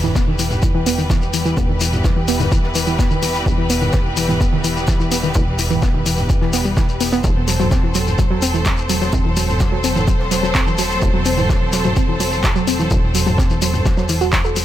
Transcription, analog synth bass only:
0.00 1.55 E1 medium
1.57 3.44 E1 medium
3.46 5.33 E1 medium
5.35 7.22 E1 medium
7.24 9.11 E1 medium
9.13 11.00 E1 medium
11.02 12.89 E1 medium
12.91 14.65 E1 medium

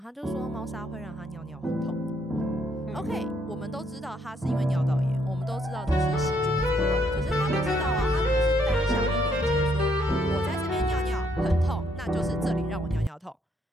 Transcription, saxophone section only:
5.91 6.10 F#4 medium
6.14 6.60 A4 medium
6.63 7.18 B4 medium
7.31 7.51 A4 medium
7.53 7.58 G4 medium
7.67 7.98 F#4 medium
8.01 8.23 A4 medium
8.26 8.59 C5 medium
8.59 8.70 D5 medium
8.73 9.06 A#4 medium
9.07 9.28 D5 loud
9.32 9.42 C5 medium
9.43 9.74 A#4 medium
9.78 9.99 G4 medium
10.00 10.46 A4 medium
10.46 10.68 E4 medium
10.69 11.35 F#4 medium

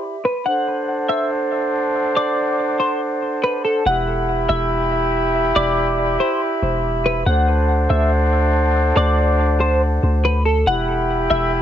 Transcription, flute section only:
0.00 0.16 E4 medium
0.00 0.20 G4 medium
0.00 0.23 E5 medium
0.00 0.17 B5 medium
0.46 3.83 D4 medium
0.46 3.83 A4 medium
0.46 3.83 C5 medium
0.46 3.83 F#5 medium
3.86 7.23 E4 medium
3.86 7.23 G4 medium
3.86 7.23 E5 medium
3.86 7.23 B5 medium
7.27 10.41 D4 medium
7.27 10.43 A4 medium
7.27 10.39 C5 medium
7.27 10.37 F#5 medium
10.67 11.62 E4 medium
10.67 11.62 G4 medium
10.67 11.62 E5 medium
10.67 11.62 B5 medium

